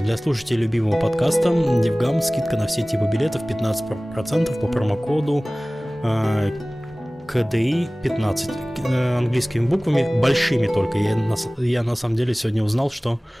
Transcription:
steel-string acoustic guitar
Already playing: D2 D3 F#4 B4
0.91 E3 B4
1.28 G#3 A4
1.33 B4
1.42 A4
1.67 G#4
2.04 E4
2.42 F#4
2.81 E4
3.15 A2 C#4
3.52 A3
3.91 C#4
4.33 B4
4.67 B2
5.07 C#3
5.45 D2 D3 D4 A4
5.84 D3
6.24 G4
6.60 F#4
6.97 E2
7.33 F#2
7.71 G2 F#4
8.09 D3 E4
8.49 D4
8.85 C#5
9.19 D3
9.57 G3
9.92 E3 B4
10.31 G3 B4
10.68 A4
11.05 G4

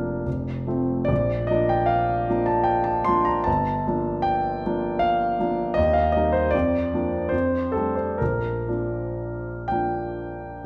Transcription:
grand piano
Already playing: F1 F3 A#3 D4 A#4
0.26 F1
0.67 F3 A3 C4
1.05 A#1 D5
1.47 F3 A#3 D#5
1.51 D4
1.69 G5
1.86 F5
2.29 F3 A#3 D4
2.46 A5
2.64 G5
2.84 A5
3.04 F3 A#3 D4 C6
3.25 A#5
3.44 G1 A5
3.87 F3 A#3 D4
4.22 G5
4.66 F3 A#3 D4
4.99 F5
5.40 F3 A#3 D4
5.74 D#2 D#5
5.93 F5
6.12 D#5
6.17 G3 A#3 D#4
6.32 C5
6.51 F2 D5
6.94 F3 A#3 D4
7.29 F2 C5
7.72 G3 A3 A4
7.77 D4
7.96 C5
8.18 A#1 A#4
8.68 F3 A#3 D4
9.68 F3 G5
9.72 A#3 D4

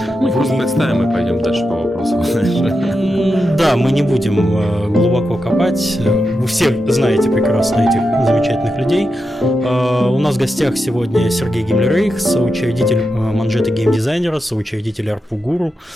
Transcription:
felt piano
Already playing: A2 A3 C5 E5 A5
0.08 E5
0.23 C5
0.35 C4 A5
0.50 E5
0.62 C5
0.77 E3
0.90 A#2 D5
1.04 F5
1.17 D5
1.30 A#4
1.43 A#3 D5
1.56 F5
1.70 D5
1.84 A#4
1.99 A#3 D4 F5
2.12 D5
2.28 A#4
2.42 F3
2.56 C3 D5
2.71 E5
2.87 D5
3.02 G4
3.17 G3 D5
3.34 E5
3.48 D5
3.64 G4
3.80 G3 D4 E5
3.94 D5
4.08 G4
4.24 G3
4.37 F2 A4
4.94 F3 C5
5.50 G3 C4 D5
6.06 A2 C5
6.63 A3
6.89 A#4
7.04 G4
7.18 A3 C4 A4
7.32 C5
7.43 D5
7.59 E5
7.72 A#2 F5
7.86 G5
7.99 F5
8.13 E5
8.27 D3 D5
8.85 D4 F4
9.41 C3 C5
10.00 G3
10.57 D4 E4
11.15 F2 A4
11.71 G3 C5
12.25 C4 F4 D5
12.81 A2 C5
13.33 A3
13.60 A#4
13.86 C4 E4 A4

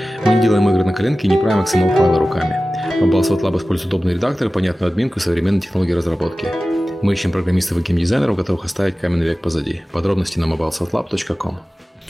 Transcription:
lute
Already playing: C3 E3 C4 G4
0.18 A2 E3
0.23 C4 F#4
1.30 G4
1.50 A4
1.73 F#4
1.89 B2 D#3
1.94 A3 G4
2.41 F#4
2.83 E2 E3
2.88 G3 E4
6.21 E2
6.38 G#3
6.45 B3
6.53 E4
6.61 G#4

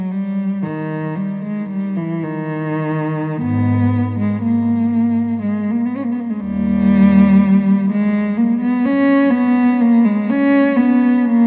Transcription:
cello
Already playing: F#3
0.11 G3
0.63 D#3
1.16 G3
1.41 G#3
1.69 G3
1.97 E3
2.23 D#3
3.41 G#2 B3
4.19 G#3
4.43 A#3
5.42 G#3
5.71 A#3
5.86 B3
5.97 C#4
6.04 A#3
6.12 B3
6.20 A#3
6.30 G#3
6.40 D#2 G3
7.91 G#3
8.37 A#3
8.61 B3
8.85 C#4
9.31 B3
9.81 A#3
10.05 G#3
10.30 C#4
10.76 B3
11.25 A#3

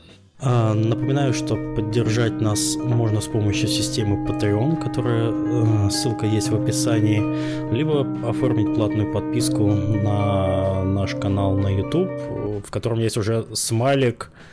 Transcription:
harp
0.51 C3
0.77 D#4
1.02 A#4
1.29 D#5
1.54 A#4
1.79 D#4
2.04 G3
2.29 D#4
2.52 A#4
2.79 D#5
3.05 A#4
3.30 D#4
3.53 C3
3.76 D#4
4.00 G#4
4.25 D#5
4.48 G#4
4.76 D#4
4.97 C4
5.22 D#4
5.45 G#4
5.69 D#5
5.94 G#4
6.20 D#4
6.44 C3
6.68 D#4
6.93 A#4
7.18 D#5
7.42 A#4
7.67 D#4
7.92 G3
8.15 D#4
8.39 A#4
8.66 D#5
8.90 A#4
9.15 D#4
9.39 C3
9.67 D4
9.94 A#4
10.19 D5
10.46 A#4
10.74 D4
11.02 C3
11.30 C4
11.57 A#4
11.83 D5
12.09 A#4
12.36 D4

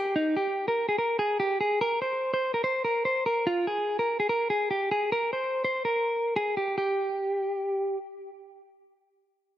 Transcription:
clean electric guitar
Already playing: G4
0.16 D#4
0.37 G4
0.68 A#4
0.89 G#4
0.98 A#4
1.19 G#4
1.40 G4
1.61 G#4
1.81 A#4
2.02 C5
2.34 C5
2.54 A#4
2.64 C5
2.85 A#4
3.05 C5
3.26 A#4
3.47 F4
3.67 G#4
3.99 A#4
4.20 G#4
4.29 A#4
4.50 G#4
4.71 G4
4.91 G#4
5.12 A#4
5.33 C5
5.64 C5
5.85 A#4
6.36 G#4
6.57 G4
6.78 G4

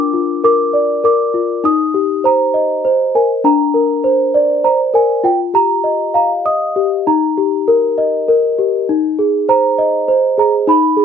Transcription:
celesta
Already playing: D4 F4 A#4 D6
0.13 F4
0.44 A#4 D6
0.73 D5
1.04 A#4 D6
1.34 F4
1.64 D#4 D#6
1.94 G4
2.24 C5 A#5
2.54 D#5
2.85 C5
3.15 A#4 G#5
3.44 D4 A#5
3.74 A#4
4.04 C5
4.34 D5
4.64 C5 A#5
4.94 A#4 G#5
5.24 F4 G5
5.54 G4 A#5
5.84 D#5
6.14 F5 A#5
6.45 D#5 D#6
6.76 G4
7.07 D#4 A#5
7.37 G4
7.68 A#4
7.98 D#5
8.28 A#4
8.59 G4
8.89 D#4
9.19 G#4
9.49 C5 A#5
9.78 D#5
10.08 C5
10.38 G#4 A#5
10.67 D#4 B5
10.97 G#4

